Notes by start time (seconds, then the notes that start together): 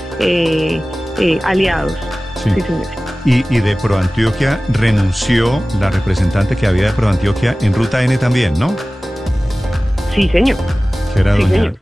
Already playing: C2 A5 A6
0.11 C3 C4 D#4 G4 A#4 C5, clap, closed hi-hat, tambourine
0.22 clap, closed hi-hat, tambourine
0.35 tambourine
0.45 C3 C4 D#4 G4 A#4 C5, closed hi-hat, tambourine
0.52 closed hi-hat
0.59 closed hi-hat, tambourine
0.69 C3 C4 D#4 G4 A#4 C5, closed hi-hat, tambourine
0.83 tambourine
0.93 C3 C4 D#4 G4 A#4 C5, closed hi-hat, tambourine
1.07 closed hi-hat, tambourine
1.17 clap, closed hi-hat, tambourine
1.30 C3 C4 D#4 G4 A#4 C5, tambourine
1.41 closed hi-hat, tambourine
1.54 closed hi-hat, tambourine
1.64 F1 F3 C4 D#4 F4 A4 C5, closed hi-hat, tambourine
1.78 tambourine
1.88 tambourine
2.02 F3 C4 D#4 F4 A4 C5, closed hi-hat, tambourine
2.12 clap, closed hi-hat, tambourine
2.26 tambourine
2.36 F3 C4 D#4 F4 A4 C5, closed hi-hat, tambourine
2.43 closed hi-hat
2.50 closed hi-hat, tambourine
2.60 F3 C4 D#4 F4 A4 C5, closed hi-hat, tambourine
2.74 tambourine
2.84 tambourine
2.97 F3 C4 D#4 F4 A4 C5, closed hi-hat, tambourine
3.07 clap, closed hi-hat, tambourine
3.21 tambourine
3.31 F3 C4 D#4 F4 A4 C5, closed hi-hat, tambourine
3.45 closed hi-hat, tambourine
3.55 F3 C4 D#4 F4 A4 C5, closed hi-hat, tambourine
3.69 tambourine
3.79 tambourine
3.92 F3 C4 D#4 F4 A4 C5, clap, closed hi-hat, tambourine
4.03 clap, closed hi-hat, tambourine
4.16 tambourine
4.26 F3 C4 D#4 F4 A4 C5, closed hi-hat, tambourine
4.33 closed hi-hat
4.40 closed hi-hat, tambourine
4.50 F3 C4 D#4 F4 A4 C5, closed hi-hat, tambourine
4.64 tambourine
4.74 tambourine
4.88 F3 C4 D#4 F4 A4 C5, closed hi-hat, tambourine
4.98 clap, closed hi-hat, tambourine
5.12 tambourine
5.22 A#2 C4 D#4 F4 A4 C5, closed hi-hat, tambourine
5.35 closed hi-hat, tambourine
5.45 A#1 A#2 C4 C#4 F4 A#4 C5, closed hi-hat, tambourine
5.59 tambourine
5.69 tambourine
5.83 A#2 C4 C#4 F4 A#4 C5, closed hi-hat, tambourine
5.93 clap, closed hi-hat, tambourine
6.07 tambourine
6.17 A#2 C4 C#4 F4 A#4 C5, closed hi-hat, tambourine
6.24 closed hi-hat
6.31 closed hi-hat, tambourine
6.41 A#2 C4 C#4 F4 A#4 C5, closed hi-hat, tambourine
6.55 tambourine
6.65 tambourine
6.78 A#2 C4 C#4 F4 A#4 C5, closed hi-hat, tambourine
6.88 clap, closed hi-hat, tambourine
7.02 tambourine
7.12 C3 C4 C#4 F4 A#4 C5, closed hi-hat, tambourine
7.26 closed hi-hat, tambourine
7.36 C2 C3 C4 D#4 G4 A#4 C5, closed hi-hat, tambourine
7.50 tambourine
7.60 closed hi-hat, tambourine
7.73 C3 C4 D#4 G4 A#4 C5, clap, closed hi-hat, tambourine
7.84 clap, closed hi-hat, tambourine
7.97 tambourine
8.07 C3 C4 D#4 G4 A#4 C5, closed hi-hat, tambourine
8.14 closed hi-hat
8.21 closed hi-hat, tambourine
8.31 C3 C4 D#4 G4 A#4 C5, closed hi-hat, tambourine
8.45 tambourine
8.55 tambourine
8.69 C3 C4 D#4 G4 A#4 C5, closed hi-hat, tambourine
8.79 clap, closed hi-hat, tambourine
8.93 tambourine
9.03 F3 C4 D#4 G4 A#4 C5, closed hi-hat, tambourine
9.16 closed hi-hat, tambourine
9.26 F1 F3 C4 D#4 F4 A4 C5 G5 G6, kick, closed hi-hat, crash, tambourine, sub drop
9.40 tambourine
9.50 cross-stick, open hi-hat, tambourine
9.64 F1 F3 C4 D#4 F4 A4 C5, closed hi-hat, tambourine
9.74 kick, clap, closed hi-hat, tambourine
9.88 tambourine
9.98 F1 F3 C4 D#4 F4 A4 C5, open hi-hat, tambourine
10.11 closed hi-hat, tambourine
10.22 F1 F3 C4 D#4 F4 A4 C5, kick, closed hi-hat, tambourine
10.35 tambourine
10.45 open hi-hat, tambourine
10.59 F1 F3 C4 D#4 F4 A4 C5, cross-stick, closed hi-hat, tambourine
10.69 kick, clap, closed hi-hat, tambourine
10.83 tambourine
10.93 F1 F3 C4 D#4 F4 A4 C5, open hi-hat, tambourine
11.07 closed hi-hat, tambourine
11.17 F1 F3 C4 D#4 F4 A4 C5, kick, closed hi-hat, tambourine
11.31 tambourine
11.41 cross-stick, open hi-hat, tambourine
11.54 F1 F3 C4 D#4 F4 A4 C5, closed hi-hat, tambourine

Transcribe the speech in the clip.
eh, eh, aliados. Sí. señor. Y, y de ProAntioquia renunció la representante que había de ProAntioquia en Ruta N también, ¿no? Sí, señor. Que era doña,